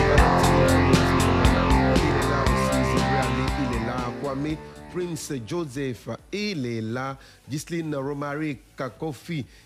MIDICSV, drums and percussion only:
0, 0, Header, 1, 2, 480
1, 0, Start_track
1, 0, Tempo, 509771
1, 402, Time_signature, 4, 2, 24, 8
1, 8457, End_track
2, 0, Start_track
2, 0, Title_t, "Drums"
2, 167, Note_on_c, 9, 36, 98
2, 170, Note_on_c, 9, 42, 58
2, 262, Note_off_c, 9, 36, 0
2, 264, Note_off_c, 9, 42, 0
2, 409, Note_on_c, 9, 42, 81
2, 503, Note_off_c, 9, 42, 0
2, 643, Note_on_c, 9, 42, 55
2, 738, Note_off_c, 9, 42, 0
2, 878, Note_on_c, 9, 42, 70
2, 880, Note_on_c, 9, 38, 95
2, 972, Note_off_c, 9, 42, 0
2, 974, Note_off_c, 9, 38, 0
2, 1129, Note_on_c, 9, 42, 56
2, 1223, Note_off_c, 9, 42, 0
2, 1363, Note_on_c, 9, 36, 99
2, 1366, Note_on_c, 9, 42, 71
2, 1457, Note_off_c, 9, 36, 0
2, 1460, Note_off_c, 9, 42, 0
2, 1604, Note_on_c, 9, 36, 74
2, 1612, Note_on_c, 9, 42, 52
2, 1698, Note_off_c, 9, 36, 0
2, 1706, Note_off_c, 9, 42, 0
2, 1843, Note_on_c, 9, 36, 70
2, 1845, Note_on_c, 9, 42, 80
2, 1847, Note_on_c, 9, 38, 103
2, 1937, Note_off_c, 9, 36, 0
2, 1939, Note_off_c, 9, 42, 0
2, 1941, Note_off_c, 9, 38, 0
2, 2088, Note_on_c, 9, 42, 56
2, 2182, Note_off_c, 9, 42, 0
2, 2321, Note_on_c, 9, 36, 101
2, 2321, Note_on_c, 9, 42, 74
2, 2415, Note_off_c, 9, 36, 0
2, 2415, Note_off_c, 9, 42, 0
2, 2563, Note_on_c, 9, 42, 58
2, 2657, Note_off_c, 9, 42, 0
2, 2796, Note_on_c, 9, 42, 70
2, 2798, Note_on_c, 9, 38, 92
2, 2890, Note_off_c, 9, 42, 0
2, 2892, Note_off_c, 9, 38, 0
2, 3037, Note_on_c, 9, 42, 59
2, 3131, Note_off_c, 9, 42, 0
2, 3274, Note_on_c, 9, 42, 76
2, 3276, Note_on_c, 9, 36, 99
2, 3368, Note_off_c, 9, 42, 0
2, 3370, Note_off_c, 9, 36, 0
2, 3512, Note_on_c, 9, 42, 61
2, 3514, Note_on_c, 9, 36, 69
2, 3606, Note_off_c, 9, 42, 0
2, 3608, Note_off_c, 9, 36, 0
2, 3749, Note_on_c, 9, 42, 79
2, 3751, Note_on_c, 9, 38, 103
2, 3755, Note_on_c, 9, 36, 69
2, 3843, Note_off_c, 9, 42, 0
2, 3845, Note_off_c, 9, 38, 0
2, 3849, Note_off_c, 9, 36, 0
2, 3994, Note_on_c, 9, 42, 60
2, 3995, Note_on_c, 9, 38, 28
2, 4088, Note_off_c, 9, 42, 0
2, 4090, Note_off_c, 9, 38, 0
2, 4237, Note_on_c, 9, 36, 97
2, 4238, Note_on_c, 9, 42, 76
2, 4331, Note_off_c, 9, 36, 0
2, 4332, Note_off_c, 9, 42, 0
2, 4477, Note_on_c, 9, 42, 54
2, 4572, Note_off_c, 9, 42, 0
2, 4600, Note_on_c, 9, 38, 29
2, 4694, Note_off_c, 9, 38, 0
2, 4715, Note_on_c, 9, 42, 67
2, 4717, Note_on_c, 9, 38, 90
2, 4809, Note_off_c, 9, 42, 0
2, 4811, Note_off_c, 9, 38, 0
2, 4955, Note_on_c, 9, 42, 54
2, 5049, Note_off_c, 9, 42, 0
2, 5198, Note_on_c, 9, 36, 95
2, 5199, Note_on_c, 9, 42, 72
2, 5293, Note_off_c, 9, 36, 0
2, 5293, Note_off_c, 9, 42, 0
2, 5438, Note_on_c, 9, 36, 70
2, 5440, Note_on_c, 9, 42, 51
2, 5532, Note_off_c, 9, 36, 0
2, 5534, Note_off_c, 9, 42, 0
2, 5677, Note_on_c, 9, 36, 72
2, 5772, Note_off_c, 9, 36, 0
2, 5920, Note_on_c, 9, 38, 68
2, 6014, Note_off_c, 9, 38, 0
2, 6044, Note_on_c, 9, 38, 74
2, 6138, Note_off_c, 9, 38, 0
2, 8457, End_track
0, 0, End_of_file